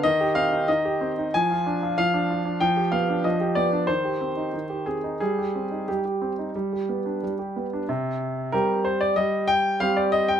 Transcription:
\new Staff \with { instrumentName = "Grand piano" } { \time 4/4 \key c \minor \tempo 4 = 93 << { ees''8 f''8 ees''4 aes''4 f''4 | g''8 f''8 ees''8 d''8 c''4. aes'8 | aes'4 g'2~ g'8 r8 | r4 bes'8 c''16 d''16 ees''8 g''8 f''16 d''16 ees''16 g''16 | } \\ { ees16 g'16 c'16 ees'16 ees16 g'16 c'16 ees'16 f16 f'16 d'16 f'16 f16 d'16 f'16 d'16 | f16 g'16 b16 d'16 f16 g'16 b16 d'16 ees16 g'16 c'16 ees'16 ees16 g'16 c'16 ees'16 | g16 g'16 c'16 ees'16 g16 g'16 c'16 ees'16 g16 g'16 b16 d'16 g16 g'16 b16 d'16 | c4 <g c' g'>4 g4 <g c' g'>4 | } >> }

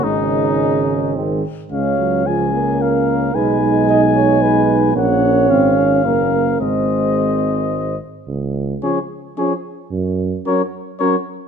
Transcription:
<<
  \new Staff \with { instrumentName = "Trumpet" } { \time 3/4 \key des \major \tempo 4 = 110 ees'2 r4 | f''4 aes''4 f''4 | aes''2. | ges''4 f''2 |
ees''2~ ees''8 r8 | r4 des''4 des''4 | r4 des''4 des''4 | }
  \new Staff \with { instrumentName = "Flugelhorn" } { \time 3/4 \key des \major des'2 c'8 r8 | des''4 aes'4 bes'4 | ces''4 ees''8 des''8 ces''4 | des''2 bes'4 |
c''2~ c''8 r8 | r4 aes'4 aes'4 | r4 bes'4 bes'4 | }
  \new Staff \with { instrumentName = "French horn" } { \time 3/4 \key des \major aes2 aes8 r8 | des'4 des'2 | ees'2. | des'2 des'4 |
c'2~ c'8 r8 | r4 des'4 des'4 | r4 des'4 des'4 | }
  \new Staff \with { instrumentName = "Trombone" } { \clef bass \time 3/4 \key des \major des2 ees8 r8 | aes8 ges8 f8 bes4. | aes8 aes4. aes4 | bes4 c'8 des'8 bes8 bes8 |
aes2~ aes8 r8 | r4 f4 f4 | r4 ges4 ges4 | }
  \new Staff \with { instrumentName = "Tuba" } { \clef bass \time 3/4 \key des \major aes,,2~ aes,,8 r8 | des,2. | ces,2. | bes,,4 aes,,4 ges,,4 |
aes,,2~ aes,,8 r8 | des,4 r2 | ges,4 r2 | }
>>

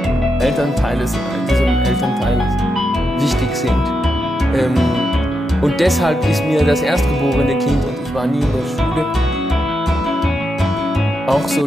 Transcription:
<<
  \new Staff \with { instrumentName = "Clean electric guitar" } { \time 4/4 \key e \major \tempo 4 = 165 e''8 e''2. r8 | cis''8 fis''4 gis''8 fis''8 gis''4 b''8 | e'4 fis'4 e'4 e'8 e'8 | cis'4 e'8 e'8 cis'4 r8 cis'8 |
b4 cis'4 \tuplet 3/2 { b4 cis'8 } b4 | b4 r2. | e'16. fis'32 e'8 fis'4 e'4 e'8 e'8 | cis'4 e'4 cis'4 r8 cis'8 | }
  \new Staff \with { instrumentName = "Steel-string acoustic guitar" } { \time 4/4 \key e \major << { r4 <e gis b e'>8 <b e'>8 r4 <e a cis' e'>8 <cis' e'>8 | r4 <fis b dis' fis'>8 <dis' fis'>8 r2 | r4 <e gis b e'>8 <b e'>8 r2 | r4 <e a cis' e'>8 <cis' e'>8 r2 |
r4 <e gis b e'>8 <b e'>8 r4 <e gis b e'>8 <b e'>8 | r4 <e gis b e'>8 <b e'>8 r4 <e gis b e'>8 <b e'>8 | r4 <e a cis' e'>8 <cis' e'>8 r4 <e a cis' e'>8 <cis' e'>8 | r4 <e a cis' e'>8 <cis' e'>8 r4 <e a cis' e'>8 <cis' e'>8 | } \\ { e,2 a,2 | b,2 gis,4 fis,4 | e,2 fis,4 gis,4 | a,2 gis,4 fis,4 |
e,2 b,2 | e,2 b,2 | a,2 e,2 | a,2 e,2 | } >> }
  \new Staff \with { instrumentName = "Clean electric guitar" } { \clef bass \time 4/4 \key e \major <e, b,>8 <e, b,>8 <e, cis>8 <e, cis>8 <a, e>8 <a, e>8 <a, fis>8 <a, fis>8 | <b, fis>8 <b, fis>8 <b, gis>8 <b, gis>8 <b, fis>8 <b, fis>8 <b, gis>8 <b, gis>8 | <e, b,>8 <e, b,>8 <e, cis>8 <e, cis>8 <e, b,>8 <e, b,>8 <e, cis>8 <e, cis>8 | <a, e>8 <a, e>8 <a, fis>8 <a, fis>8 <a, e>8 <a, e>8 <a, fis>8 <a, fis>8 |
<e, b,>8 <e, b,>8 <e, cis>8 <e, cis>8 <e, b,>8 <e, b,>8 <e, cis>8 <e, cis>8 | <e, b,>8 <e, b,>8 <e, cis>8 <e, cis>8 <e, b,>8 <e, b,>8 <e, cis>8 <e, cis>8 | <a, e>8 <a, e>8 <a, fis>8 <a, fis>8 <a, e>8 <a, e>8 <a, fis>8 <a, fis>8 | <a, e>8 <a, e>8 <a, fis>8 <a, fis>8 <a, e>8 <a, e>8 <a, fis>8 <a, fis>8 | }
  \new Staff \with { instrumentName = "Upright bass" } { \clef bass \time 4/4 \key e \major e,,4. r8 a,,4. r8 | b,,4. r8 fis,,4. r8 | e,,8 r8 gis,,8 r8 b,,8 r8 d,8 r8 | cis,8 r8 e,8 r8 cis,8 r8 d,8 r8 |
e,8 r8 gis,8 r8 e,8 r8 b,,8 r8 | gis,,8 r8 fis,,8 r8 e,,8 r8 gis,,8 r8 | a,,8 r8 b,,8 r8 cis,8 r8 d,8 r8 | e,8 r8 fis,8 r8 gis,8 r8 a,8 r8 | }
>>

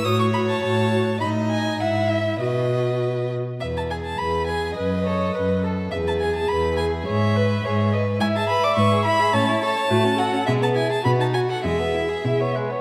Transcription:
<<
  \new Staff \with { instrumentName = "Violin" } { \time 2/4 \key e \major \tempo 4 = 104 dis'''16 cis'''16 b''16 a''16 a''4 | b''8 gis''8 fis''8 e''8 | dis''4. r8 | e''16 a''16 gis''16 a''16 b''8 gis''8 |
dis''4. r8 | e''16 a''16 gis''16 a''16 b''8 gis''8 | e''4. r8 | gis''16 a''16 b''16 d'''16 cis'''8 b''8 |
a''8 a''4 fis''8 | e''16 a''16 gis''16 a''16 b''16 a''16 gis''16 fis''16 | e''4. r8 | }
  \new Staff \with { instrumentName = "Viola" } { \time 2/4 \key e \major fis'8 fis'8 fis'8 fis'8 | dis'4 e'4 | fis'4. r8 | r4 gis'4 |
b'8 cis''8 b'8 a'8 | gis'4 gis'4 | cis''8 b'8 cis''8 dis''8 | e''2 |
cis''4 fis'8 a'8 | gis'4 fis'4 | gis'4 gis'16 cis''16 b'16 cis''16 | }
  \new Staff \with { instrumentName = "Violin" } { \time 2/4 \key e \major cis''2 | dis''4 e''4 | b'4. r8 | b'8 gis'8 b'8 gis'8 |
b'8 a'8 b'8 a'8 | b'8 gis'8 b'8 gis'8 | gis'8 b'8 gis'8 b'8 | e'16 gis'16 b'16 d''16 b'16 gis'16 e'16 gis'16 |
cis'16 e'16 a'16 cis''16 a16 cis'16 fis'16 cis'16 | gis16 b16 e'16 gis'16 b16 dis'16 fis'16 a'16 | gis16 b16 e'16 gis'16 e'16 b16 gis16 b16 | }
  \new Staff \with { instrumentName = "Cello" } { \clef bass \time 2/4 \key e \major a,4 a,4 | a,4 gis,4 | b,4. r8 | e,4 e,4 |
fis,4 fis,4 | e,4 e,4 | gis,4 gis,4 | gis,4 gis,4 |
a,4 a,4 | b,4 b,4 | e,4 b,4 | }
>>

